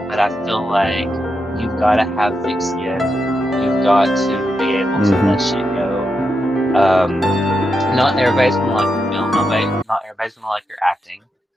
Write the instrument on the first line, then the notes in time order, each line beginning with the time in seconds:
grand piano
Already playing: F1 F2 C3 F3 C4 A4 E5 F5 A5
0.00 F4
0.14 A4
0.27 C4 D5
0.43 F3
0.56 C4
0.69 A4
0.82 E1 E2 C5
0.96 C4
1.10 G4
1.24 A#4
1.36 C4
1.50 G3
1.62 C4
1.76 A#4
1.90 F2
2.04 C4
2.18 F4
2.30 A4
2.44 C4 A4
2.59 F3
2.72 C4
2.87 A4
2.94 C3
3.00 C2 E5
3.14 G4
3.28 C4
3.40 G4
3.52 C4 D5
3.66 G3
3.80 G4
3.92 C4
4.05 G3 C5
4.19 G4
4.33 C4
4.46 G4
4.59 C4 A#4
4.73 G3
4.86 G4
4.99 C4
5.12 B1 B2 A4
5.25 D4
5.38 G4
5.51 F4
5.64 D4
5.79 G3
5.92 D4
6.05 F4
6.18 C3
6.29 E4
6.43 C4
6.55 G4
6.70 E4
6.82 C4
6.96 E4
7.09 G4
7.22 G1 G2 A5
7.36 D4
7.50 A#4
7.62 E4
7.73 D4 G5
7.87 A#3
8.00 D4
8.14 E4
8.26 G2 A#5
8.40 D4
8.53 A#4
8.67 E4
8.79 D4 D6
8.94 A#3
9.08 D4
9.20 E4
9.33 G#1 G#2 C#6
9.47 D4
9.60 B4
9.73 F4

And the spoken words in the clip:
But I feel like you've got to have thick skin. You've got to be able to Mhm. let shit go. Um, not everybody's gonna like your film. Nobody, not everybody's gonna like your acting.